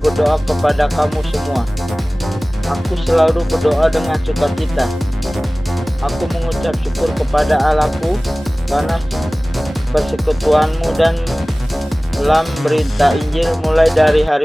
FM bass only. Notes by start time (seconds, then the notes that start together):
0.04 F2
0.16 F2
0.48 F2
0.91 F2
1.34 F2
1.77 F2
1.88 F2
2.20 G2
2.63 F2
3.07 F2
3.50 F2
3.61 F2
3.93 F2
4.36 F2
4.79 F2
5.22 C2
5.34 C2
5.66 F2
6.09 C#2
6.52 C#2
6.95 C#2
7.06 C#2
7.38 C#2
7.81 C#2
8.25 C#2
8.68 C#2
8.79 C#2
9.11 D#2
9.54 C#2
9.97 C#2
10.40 C#2
10.52 C#2
10.84 C#2
11.27 C#2
11.70 C#2
12.13 C#2
12.24 C#2
12.99 F2
13.43 F2
13.86 F2
13.97 F2